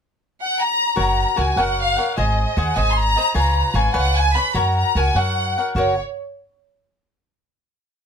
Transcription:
0.41 violin section F#5
0.60 violin section A#5
0.96 upright bass F#1, cavaquinho F#4 A#4 C#5 F#5, violin section A#5
1.36 upright bass C#2, cavaquinho F#4 A#4 C#5 F#5, violin section G#5
1.56 upright bass F#1, cavaquinho F#4 A#4 C#5 F#5
1.61 violin section F#5
1.81 violin section F5
1.97 cavaquinho A#4 C#5 F#5
2.17 upright bass G#1, cavaquinho G#4 C5 D#5 G#5, violin section D#5
2.57 upright bass D#2, cavaquinho G#4 C5 D#5 G#5, violin section F#5
2.76 upright bass G#1, cavaquinho G#4 C5 D#5 G#5, violin section G#5
2.91 violin section C6
2.98 violin section A#5
3.16 cavaquinho C5 D#5 G#5
3.34 upright bass C#2, cavaquinho F4 B4 C#5 G#5, violin section A#5
3.74 upright bass G#1, cavaquinho F4 B4 C#5 G#5, violin section G#5
3.94 upright bass C#2, cavaquinho F4 B4 C#5 G#5, violin section F#5
4.17 violin section G#5
4.35 cavaquinho B4 C#5 G#5, violin section B5
4.54 upright bass F#2, cavaquinho F#4 A#4 C#5 F#5, violin section A#5
4.77 violin section A#5
4.95 upright bass C#2, cavaquinho F#4 A#4 C#5 F#5, violin section G#5
5.15 upright bass F#2, cavaquinho F#4 A#4 C#5 F#5, violin section F#5
5.58 cavaquinho A#4 C#5 F#5
5.75 upright bass F#1, cavaquinho F#4 A#4 C#5 F#5, violin section C#5

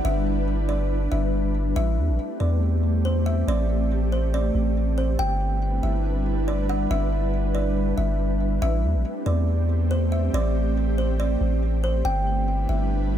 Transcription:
Already playing: ambient pad G3 D4 E4 B4
0.05 808-style bass G1, kalimba E5
0.69 kalimba D5
1.12 808-style bass G1, kalimba E5
1.76 808-style bass A1, ambient pad A3 C4 G4, kalimba E5
1.98 808-style bass E2
2.09 808-style bass A1
2.40 808-style bass E2, kalimba D5
3.05 kalimba C5
3.26 kalimba E5
3.48 808-style bass A1, kalimba D5
4.12 kalimba C5
4.34 kalimba D5
4.55 808-style bass A1
4.98 kalimba C5
5.19 808-style bass G1, ambient pad G3 D4 E4 B4, kalimba G5
5.83 808-style bass G1, kalimba E5
6.48 kalimba D5
6.69 kalimba F#5
6.91 808-style bass G1, kalimba E5
7.55 kalimba D5
7.98 808-style bass G1, kalimba E5
8.62 808-style bass A1, ambient pad A3 C4 G4, kalimba E5
8.84 808-style bass E2
8.94 808-style bass A1
9.26 808-style bass E2, kalimba D5
9.91 kalimba C5
10.12 kalimba E5
10.34 808-style bass A1, kalimba D5
10.98 kalimba C5
11.20 kalimba D5
11.41 808-style bass A1
11.84 kalimba C5
12.05 808-style bass G1, ambient pad G3 D4 E4 B4, kalimba G5
12.69 808-style bass G1, kalimba E5

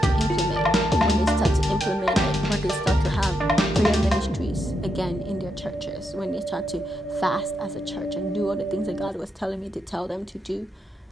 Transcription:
Already playing: synth texture A#4, ambient pad A5
0.03 808-style bass G1, synth pluck G4, kick, closed hi-hat
0.21 closed hi-hat
0.30 fm electric piano F4
0.38 fm electric piano F4, closed hi-hat
0.56 808-style bass A1, synth pluck D5
0.65 low woodblock
0.74 synth pluck A#4, snare, closed hi-hat
0.92 808-style bass D2, closed hi-hat
1.01 snare, low woodblock
1.10 closed hi-hat
1.27 synth pluck D4, closed hi-hat, low woodblock
1.45 808-style bass G1, synth pluck G4, kick, closed hi-hat
1.63 closed hi-hat
1.81 synth pluck G5, closed hi-hat
2.08 low woodblock
2.16 808-style bass G1, synth pluck G4, snare, closed hi-hat
2.34 closed hi-hat
2.43 snare
2.52 closed hi-hat
2.69 synth pluck D5, closed hi-hat
2.87 808-style bass G1, synth pluck A#4, kick, closed hi-hat
3.05 open hi-hat
3.14 kick
3.23 closed hi-hat
3.40 808-style bass A1, synth pluck D4
3.50 low woodblock
3.58 synth pluck G4, snare, closed hi-hat
3.76 808-style bass D2, closed hi-hat
3.85 snare, open hi-hat, low woodblock
3.94 synth pluck G4, closed hi-hat
4.03 kick, open hi-hat
4.11 808-style bass C2, synth pluck C5, closed hi-hat, low woodblock
4.29 ambient pad D4, synth texture D5, crash, impact
4.39 ambient pad G4
4.47 ambient pad D5
4.76 ambient pad G5

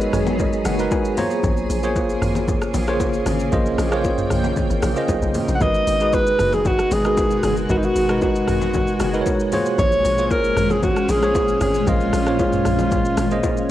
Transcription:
Already playing: ambient pad F#3 B3 G#4, tine electric piano G#3 D#4 F#4 A#4 B4 C#5
0.01 shaker
0.13 log drum bass G#1, tine electric piano C#5, cross-stick, mid tom, open hi-hat, shaker
0.27 low bongo, shaker
0.39 tine electric piano D#5, kick, low conga, shaker
0.53 shaker
0.65 log drum bass F#1, tine electric piano F#5, cross-stick, open hi-hat, low bongo, shaker
0.79 tine electric piano G#3 D#4 F#4 A#4 B4, shaker
0.91 tine electric piano G#5, kick, high bongo, shaker
1.05 shaker
1.17 ambient pad C#3 A#3, tine electric piano A#3 F4 G#4 C5 C#5 A#5, open hi-hat, low conga, shaker
1.31 shaker
1.43 log drum bass A#1, kick, low conga, shaker
1.57 shaker
1.70 log drum bass A#1, open hi-hat, shaker
1.83 tine electric piano A#3 F4 G#4 C5 C#5, shaker
1.96 kick, high bongo, shaker
2.09 shaker
2.22 log drum bass G#1, cross-stick, mid tom, open hi-hat, shaker
2.35 low bongo, shaker
2.48 kick, low conga, shaker
2.62 cross-stick, shaker
2.74 log drum bass A#1, open hi-hat, low bongo, shaker
2.87 tine electric piano A#3 F4 G#4 C5 C#5, cross-stick, shaker
3.00 kick, high bongo, shaker
3.14 shaker
3.26 log drum bass G#1, ambient pad G5, cross-stick, open hi-hat, low conga, shaker
3.40 shaker
3.52 log drum bass A#1, tine electric piano A#3 F4 G#4 C5 D#5, kick, low conga, shaker
3.66 shaker
3.78 log drum bass A#1, cross-stick, open hi-hat, high bongo, low bongo, shaker
3.92 tine electric piano A#3 F4 G#4 C5 C#5, cross-stick, shaker
4.04 kick, high bongo, shaker
4.18 mid tom, shaker
4.30 log drum bass A#1, cross-stick, mid tom, open hi-hat, shaker
4.44 low bongo, shaker
4.56 kick, low conga, shaker
4.70 log drum bass G#1, shaker
4.82 log drum bass A#1, cross-stick, open hi-hat, low bongo, shaker
4.96 tine electric piano A#3 F4 G#4 C5 D#5, shaker
5.09 log drum bass B1, kick, high bongo, shaker
5.22 log drum bass B1, shaker
5.34 open hi-hat, low conga, shaker
5.48 log drum bass A#1, shaker
5.55 alto saxophone F#5
5.61 log drum bass G#1, ambient pad B2 G#3 F#4, tine electric piano G#3 D#4 F#4 A#4 B4, alto saxophone D#5, kick, low conga, shaker
5.75 shaker
5.87 log drum bass G#1, open hi-hat, shaker
6.00 tine electric piano G#3 D#4 F#4 G#4 B4, shaker
6.13 alto saxophone B4, kick, high bongo, shaker
6.27 shaker
6.39 log drum bass F#1, cross-stick, mid tom, open hi-hat, shaker
6.53 alto saxophone G#4, low bongo, shaker
6.65 alto saxophone F#4, kick, low conga, shaker
6.79 cross-stick, shaker
6.91 log drum bass G#1, alto saxophone G#4, open hi-hat, low bongo, shaker
7.05 tine electric piano G#3 D#4 F#4 A#4 B4, cross-stick, shaker
7.17 kick, high bongo, shaker
7.31 shaker
7.43 log drum bass F#1, alto saxophone G#4, cross-stick, open hi-hat, low conga, shaker
7.57 shaker
7.69 log drum bass G#1, tine electric piano G#3 D#4 F#4 A#4 B4, alto saxophone F#4, kick, low conga, shaker
7.78 alto saxophone D#4
7.83 alto saxophone F#4, shaker
7.96 log drum bass G#1, open hi-hat, shaker
8.09 tine electric piano G#3 D#4 F#4 A#4 B4, cross-stick, shaker
8.22 alto saxophone F#4, kick, high bongo, shaker
8.35 shaker
8.48 log drum bass G#1, cross-stick, mid tom, open hi-hat, shaker
8.61 low bongo, shaker
8.74 kick, low conga, shaker
8.88 shaker
9.00 log drum bass F#1, cross-stick, open hi-hat, low bongo, shaker
9.13 tine electric piano G#3 D#4 F#4 A#4 B4, shaker
9.21 tine electric piano C#5
9.26 kick, high bongo, shaker
9.40 shaker
9.52 ambient pad A#2 C#4, tine electric piano A#3 F4 G#4 C5 C#5, open hi-hat, low conga, shaker
9.66 shaker
9.78 log drum bass A#1, alto saxophone C#5, kick, low conga, shaker
9.92 shaker
10.04 log drum bass A#1, open hi-hat, shaker
10.18 tine electric piano A#3 F4 G#4 C5 C#5, shaker
10.30 alto saxophone A#4, kick, high bongo, shaker
10.44 shaker
10.57 log drum bass G#1, cross-stick, mid tom, open hi-hat, shaker
10.70 alto saxophone G#4, low bongo, shaker
10.83 alto saxophone F#4, kick, low conga, shaker
10.96 cross-stick, shaker
11.09 log drum bass A#1, alto saxophone G#4, open hi-hat, low bongo, shaker
11.22 tine electric piano A#3 F4 G#4 C5 C#5, cross-stick, shaker
11.35 kick, high bongo, shaker
11.48 shaker
11.61 log drum bass G#1, alto saxophone G#4, cross-stick, open hi-hat, low conga, shaker
11.74 shaker
11.87 log drum bass A#1, tine electric piano A#3 F4 G#4 C5 D#5, alto saxophone F4, kick, low conga, shaker
12.00 shaker
12.13 log drum bass A#1, cross-stick, open hi-hat, shaker
12.26 tine electric piano A#3 F4 G#4 C5 C#5, cross-stick, shaker
12.39 alto saxophone F4, kick, high bongo, shaker
12.53 mid tom, shaker
12.65 log drum bass A#1, cross-stick, mid tom, open hi-hat, shaker
12.79 low bongo, shaker
12.91 kick, low conga, shaker
13.05 shaker
13.17 log drum bass G#1, cross-stick, open hi-hat, low bongo, shaker
13.31 tine electric piano A#3 F4 G#4 C5 D#5, shaker
13.43 kick, high bongo, shaker
13.57 shaker

